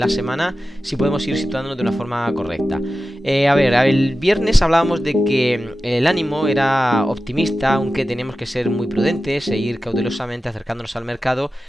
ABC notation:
X:1
M:4/4
L:1/16
Q:"Swing 16ths" 1/4=94
K:Eb
V:1 name="Synth stab"
[G,B,EG]6 [G,B,EG]2 [G,B,EG] z2 [G,B,EG] z2 [G,B,EG] z | [G,CEG]6 [G,CEG]2 [G,CEG] z2 [G,CEG] z2 [G,CEG] z | [A,CEA]6 [A,CEA]2 [A,CEA] z2 [A,CEA] z2 [A,CEA] z | [A,CFG]6 [A,CFG]2 [A,CFG] z2 [A,CFG] z2 [A,CFG] z |]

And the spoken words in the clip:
la semana si podemos ir situándonos de una forma correcta. Eh, a ver, el viernes hablábamos de que mm, el ánimo era optimista, aunque teníamos que ser muy prudentes e ir cautelosamente acercándonos al mercado,